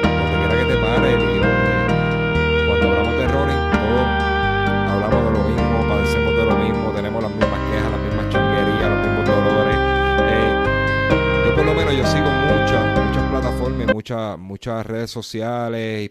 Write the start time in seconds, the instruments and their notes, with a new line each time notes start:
Already playing: steel-string acoustic guitar C3 C4 D#4, alto saxophone A#4
0.03 fingered electric bass D#2, grand piano A#2 G3 D#4 F4 A#4, steel-string acoustic guitar D#3 G4
0.27 steel-string acoustic guitar A#3
0.50 steel-string acoustic guitar G4
0.72 fingered electric bass A#1, steel-string acoustic guitar F4
0.95 grand piano G3 D#4 F4 A#4, steel-string acoustic guitar A#3
1.20 steel-string acoustic guitar G4
1.41 fingered electric bass A#1, grand piano G3 D#4 F4 A#4, steel-string acoustic guitar F4, alto saxophone C5
1.66 steel-string acoustic guitar G4
1.87 steel-string acoustic guitar D#3 G4, grand piano G3 D#4 F4 A#4, alto saxophone A#4
2.11 steel-string acoustic guitar A#3
2.34 fingered electric bass D#2, steel-string acoustic guitar G4
2.59 steel-string acoustic guitar F4
2.80 grand piano G3 D#4 F4 A#4, steel-string acoustic guitar A#3
3.04 steel-string acoustic guitar G4
3.26 fingered electric bass D#2, steel-string acoustic guitar F4, alto saxophone G4
3.51 steel-string acoustic guitar G4
3.72 fingered electric bass D2, grand piano D3 G3 A#3 D4 A#4, steel-string acoustic guitar D3 G4, alto saxophone G4
3.97 steel-string acoustic guitar A#3
4.20 steel-string acoustic guitar G4
4.42 fingered electric bass G1, steel-string acoustic guitar D4
4.66 grand piano G3 A#3 D4 A#4, steel-string acoustic guitar G3
4.88 steel-string acoustic guitar G4
5.11 fingered electric bass D2, grand piano G3 A#3 D4 C5, steel-string acoustic guitar D4
5.35 steel-string acoustic guitar G4
5.56 fingered electric bass D2, steel-string acoustic guitar D3 G4, grand piano G3 A#3 D4 F4, alto saxophone A#4
5.81 steel-string acoustic guitar A#3
6.04 steel-string acoustic guitar G4
6.27 steel-string acoustic guitar D4
6.49 grand piano G3 A#3 D4 G4, steel-string acoustic guitar G3
6.74 steel-string acoustic guitar G4
6.97 steel-string acoustic guitar D4
7.21 steel-string acoustic guitar G4
7.41 fingered electric bass C2, grand piano G2 G3 C4 D#4 C5, steel-string acoustic guitar C3 G4
7.66 steel-string acoustic guitar C4
7.88 steel-string acoustic guitar G4
8.11 fingered electric bass G1, steel-string acoustic guitar D#4
8.33 steel-string acoustic guitar D#3, grand piano G3 C4 D#4 C5, alto saxophone G4
8.58 steel-string acoustic guitar G4
8.79 fingered electric bass G1, grand piano G3 C4 D#4 D5, steel-string acoustic guitar D#4, alto saxophone F4
9.03 steel-string acoustic guitar G4
9.26 steel-string acoustic guitar C3 G4, grand piano G3 C4 D#4 C5, alto saxophone G4
9.50 steel-string acoustic guitar C4
9.71 fingered electric bass C2, steel-string acoustic guitar G4
9.96 steel-string acoustic guitar D#4
10.17 steel-string acoustic guitar D#3, grand piano G3 C4 D#4 C5
10.25 grand piano D5
10.41 steel-string acoustic guitar G4
10.65 fingered electric bass G1, steel-string acoustic guitar D#4, alto saxophone C5
10.87 steel-string acoustic guitar G4
11.10 fingered electric bass C2, grand piano G2 D#3 C4 D#4 C5, steel-string acoustic guitar C3 G4, alto saxophone A#4
11.34 steel-string acoustic guitar C4
11.57 alto saxophone G#4
11.80 fingered electric bass F1, steel-string acoustic guitar D#4
12.02 steel-string acoustic guitar D#3, grand piano G3 C4 D#4 D#5, alto saxophone G4
12.26 steel-string acoustic guitar G4
12.48 fingered electric bass G1, grand piano G3 C4 D#4 C5, steel-string acoustic guitar D#4
12.72 steel-string acoustic guitar G4
12.95 fingered electric bass C2, steel-string acoustic guitar C3 G4, grand piano G3 C4 D#4 C5
13.19 steel-string acoustic guitar C4
13.42 steel-string acoustic guitar G4
13.65 steel-string acoustic guitar D#4
13.87 steel-string acoustic guitar D#3, grand piano G3 C4 D#4 C5, alto saxophone C5